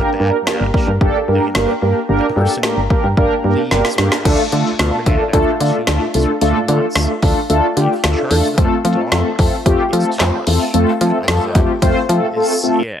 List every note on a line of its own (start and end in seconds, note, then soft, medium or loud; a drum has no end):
0.19 0.31 G2 loud
0.19 0.37 A#3 medium
0.19 0.37 D4 medium
0.19 0.37 G4 medium
0.19 0.37 A#4 loud
0.47 0.64 A#3 medium
0.47 0.64 D4 medium
0.47 0.64 G4 medium
0.47 0.64 A#4 loud
0.47 snare loud
0.60 0.71 G1 medium
0.74 0.91 A#3 medium
0.74 0.91 D4 medium
0.74 0.91 G4 medium
0.74 0.91 A#4 medium
0.74 kick medium
0.87 0.98 G2 loud
1.01 1.12 G1 loud
1.01 1.18 A#3 loud
1.01 1.18 D4 loud
1.01 1.18 G4 loud
1.01 1.18 A4 loud
1.01 kick medium
1.28 1.39 G2 loud
1.28 1.45 A#3 medium
1.28 1.45 D4 medium
1.28 1.45 G4 medium
1.28 1.45 A#4 loud
1.55 1.66 G1 loud
1.55 1.72 A#3 medium
1.55 1.72 D4 medium
1.55 1.72 G4 medium
1.55 1.72 A#4 medium
1.55 snare loud
1.82 1.93 G2 loud
1.82 1.99 A#3 medium
1.82 1.99 D4 medium
1.82 1.99 G4 medium
1.82 1.99 A#4 medium
2.09 2.20 G1 loud
2.09 2.26 A#3 loud
2.09 2.26 D4 loud
2.09 2.26 G4 loud
2.09 2.26 A#4 loud
2.36 2.47 G2 loud
2.36 2.53 A#3 medium
2.36 2.53 D4 medium
2.36 2.53 G4 medium
2.36 2.53 A4 loud
2.63 2.80 A#3 medium
2.63 2.80 D4 medium
2.63 2.80 G4 medium
2.63 2.80 A#4 loud
2.63 snare loud
2.77 2.88 G1 medium
2.90 3.07 A#3 medium
2.90 3.07 D4 medium
2.90 3.07 G4 medium
2.90 3.07 A#4 medium
2.90 kick loud
3.04 3.15 G2 loud
3.17 3.28 G1 loud
3.17 3.34 A#3 loud
3.17 3.34 D4 loud
3.17 3.34 G4 loud
3.17 3.34 A#4 loud
3.17 kick medium
3.44 3.55 G2 loud
3.44 3.61 A#3 medium
3.44 3.61 D4 medium
3.44 3.61 G4 medium
3.44 3.61 A#4 loud
3.71 3.82 G1 loud
3.71 3.88 A#3 medium
3.71 3.88 D4 medium
3.71 3.88 G4 medium
3.71 3.88 A#4 loud
3.71 snare medium
3.85 snare medium
3.98 4.09 G2 loud
3.98 4.15 A#3 medium
3.98 4.15 D4 medium
3.98 4.15 G4 medium
3.98 4.15 A#4 medium
3.98 snare medium
4.12 snare medium
4.25 4.36 D2 loud
4.25 4.42 A3 loud
4.25 4.42 D4 loud
4.25 4.42 F4 loud
4.25 4.42 A4 loud
4.25 kick loud
4.25 closed hi-hat medium
4.25 crash medium
4.52 4.63 D3 loud
4.52 4.69 A3 medium
4.52 4.69 D4 medium
4.52 4.69 F4 medium
4.52 4.69 A4 loud
4.52 closed hi-hat medium
4.79 4.90 D2 loud
4.79 4.96 A3 medium
4.79 4.96 D4 medium
4.79 4.96 F4 medium
4.79 4.96 A4 medium
4.79 snare loud
4.79 closed hi-hat medium
5.06 5.17 D2 loud
5.06 5.23 A3 medium
5.06 5.23 D4 medium
5.06 5.23 F4 medium
5.06 5.23 A4 medium
5.06 kick medium
5.06 closed hi-hat medium
5.33 5.44 D2 loud
5.33 5.50 A3 loud
5.33 5.50 D4 loud
5.33 5.50 F4 loud
5.33 5.50 A4 loud
5.33 kick medium
5.33 closed hi-hat medium
5.60 5.71 D3 loud
5.60 5.77 A3 medium
5.60 5.77 D4 medium
5.60 5.77 F4 medium
5.60 5.77 A4 medium
5.60 closed hi-hat medium
5.87 5.98 D2 loud
5.87 6.04 A3 medium
5.87 6.04 D4 medium
5.87 6.04 F4 medium
5.87 6.04 A4 medium
5.87 snare loud
5.87 closed hi-hat medium
6.14 6.26 C2 loud
6.14 6.31 A3 medium
6.14 6.31 D4 medium
6.14 6.31 F4 medium
6.14 6.31 A4 loud
6.14 closed hi-hat medium
6.41 6.52 D2 loud
6.41 6.58 A3 loud
6.41 6.58 D4 loud
6.41 6.58 F4 loud
6.41 6.58 A4 loud
6.41 closed hi-hat medium
6.68 6.79 D3 loud
6.68 6.86 A3 medium
6.68 6.86 D4 medium
6.68 6.86 F4 medium
6.68 6.86 A4 loud
6.68 closed hi-hat medium
6.95 7.07 D2 loud
6.95 7.13 A3 medium
6.95 7.13 D4 medium
6.95 7.13 F4 medium
6.95 7.13 A4 loud
6.95 snare loud
6.95 closed hi-hat medium
7.22 7.34 D2 loud
7.22 7.40 A3 medium
7.22 7.40 D4 medium
7.22 7.40 F4 medium
7.22 7.40 A4 medium
7.22 kick medium
7.22 open hi-hat soft
7.50 7.61 D2 loud
7.50 7.67 A3 loud
7.50 7.67 D4 loud
7.50 7.67 F4 loud
7.50 7.67 A4 loud
7.50 closed hi-hat medium
7.76 7.88 D3 medium
7.76 7.94 A3 medium
7.76 7.94 D4 medium
7.76 7.94 F4 medium
7.76 7.94 G4 loud
7.76 closed hi-hat medium
8.03 8.15 D2 loud
8.03 8.21 A3 medium
8.03 8.21 D4 medium
8.03 8.21 F4 medium
8.03 8.21 A4 loud
8.03 snare loud
8.03 closed hi-hat medium
8.30 8.42 E2 medium
8.30 8.48 A3 medium
8.30 8.48 D4 medium
8.30 8.48 F4 medium
8.30 8.48 A4 medium
8.30 open hi-hat medium
8.58 8.69 F2 loud
8.58 8.75 A3 loud
8.58 8.75 C4 loud
8.58 8.75 F4 loud
8.58 8.75 A4 loud
8.58 kick loud
8.58 closed hi-hat medium
8.85 8.96 F3 loud
8.85 9.02 A3 medium
8.85 9.02 C4 medium
8.85 9.02 F4 medium
8.85 9.02 A4 medium
8.85 closed hi-hat medium
9.12 9.23 F2 loud
9.12 9.29 A3 medium
9.12 9.29 C4 medium
9.12 9.29 F4 medium
9.12 9.29 A4 loud
9.12 snare loud
9.12 closed hi-hat medium
9.39 9.50 F2 loud
9.39 9.56 A3 medium
9.39 9.56 C4 medium
9.39 9.56 F4 medium
9.39 9.56 A4 medium
9.39 kick loud
9.39 open hi-hat medium
9.66 9.77 F2 loud
9.66 9.83 A3 loud
9.66 9.83 C4 loud
9.66 9.83 F4 loud
9.66 9.83 G4 loud
9.66 kick medium
9.66 closed hi-hat medium
9.92 10.04 F3 loud
9.92 10.10 A3 medium
9.92 10.10 C4 medium
9.92 10.10 F4 medium
9.92 10.10 A4 medium
9.92 closed hi-hat medium
10.20 10.31 F2 loud
10.20 10.37 A3 medium
10.20 10.37 C4 medium
10.20 10.37 F4 medium
10.20 10.37 C5 medium
10.20 snare loud
10.20 clap medium
10.20 closed hi-hat medium
10.47 10.58 E2 loud
10.47 10.64 A3 medium
10.47 10.64 C4 medium
10.47 10.64 F4 medium
10.47 10.64 A4 medium
10.47 open hi-hat medium
10.74 10.85 F2 loud
10.74 10.91 A3 loud
10.74 10.91 C4 loud
10.74 10.91 F4 loud
10.74 10.91 A4 loud
10.74 closed hi-hat medium
11.01 11.12 F3 loud
11.01 11.18 A3 medium
11.01 11.18 C4 medium
11.01 11.18 F4 medium
11.01 11.18 A4 loud
11.01 closed hi-hat medium
11.28 11.39 F2 loud
11.28 11.45 A3 medium
11.28 11.45 C4 medium
11.28 11.45 F4 medium
11.28 11.45 A4 loud
11.28 snare loud
11.28 closed hi-hat medium
11.55 11.66 F2 loud
11.55 11.72 A3 medium
11.55 11.72 C4 medium
11.55 11.72 F4 medium
11.55 11.72 G4 medium
11.55 kick loud
11.55 closed hi-hat medium
11.82 11.93 F2 loud
11.82 11.99 A3 loud
11.82 11.99 C4 loud
11.82 11.99 F4 loud
11.82 11.99 C5 loud
11.82 kick medium
11.82 closed hi-hat medium
12.09 12.20 F3 medium
12.09 12.26 A3 medium
12.09 12.26 C4 medium
12.09 12.26 F4 medium
12.09 12.26 A4 loud
12.09 closed hi-hat medium
12.36 12.53 A3 medium
12.36 12.53 C4 medium
12.36 12.53 F4 medium
12.36 12.53 A4 medium
12.63 12.80 A3 medium
12.63 12.80 C4 medium
12.63 12.80 F4 medium
12.63 12.80 A4 medium